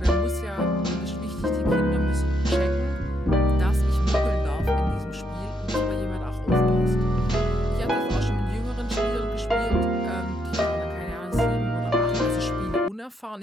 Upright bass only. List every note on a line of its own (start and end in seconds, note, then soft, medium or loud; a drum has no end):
0.05 1.35 D2 medium
1.38 1.63 D2 medium
1.65 2.96 C#2 medium
3.00 3.25 C#2 medium
3.26 4.57 C2 medium
4.60 4.85 C#2 medium
4.87 6.45 G1 medium
6.48 7.79 E1 medium
7.84 muted upright bass stroke soft
8.10 9.68 G#1 medium
9.72 11.02 D#2 medium
11.08 muted upright bass stroke soft
11.33 12.64 A#1 medium
12.69 muted upright bass stroke soft